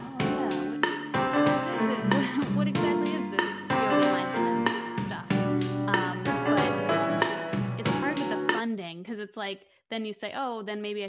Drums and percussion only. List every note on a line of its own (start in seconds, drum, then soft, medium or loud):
0.20 kick loud
0.20 closed hi-hat medium
0.51 closed hi-hat soft
0.51 shaker soft
0.83 cross-stick medium
0.83 closed hi-hat soft
1.15 kick medium
1.15 shaker soft
1.46 kick medium
1.46 closed hi-hat medium
1.80 shaker soft
2.12 cross-stick medium
2.12 closed hi-hat medium
2.42 kick medium
2.42 shaker soft
2.75 kick loud
2.75 closed hi-hat medium
3.06 closed hi-hat soft
3.06 shaker soft
3.39 cross-stick medium
3.39 closed hi-hat medium
3.70 kick medium
3.70 shaker soft
4.03 closed hi-hat medium
4.36 shaker medium
4.66 cross-stick loud
4.66 closed hi-hat medium
4.98 kick medium
4.98 shaker soft
5.30 kick loud
5.30 closed hi-hat medium
5.61 closed hi-hat soft
5.61 shaker soft
5.94 cross-stick medium
5.94 closed hi-hat medium
6.25 kick medium
6.25 closed hi-hat soft
6.25 shaker soft
6.57 kick medium
6.57 closed hi-hat medium
6.91 shaker medium
7.22 cross-stick medium
7.22 closed hi-hat medium
7.53 kick medium
7.53 shaker soft
7.86 kick loud
7.86 closed hi-hat medium
8.17 closed hi-hat soft
8.17 shaker soft
8.49 cross-stick medium
8.49 closed hi-hat medium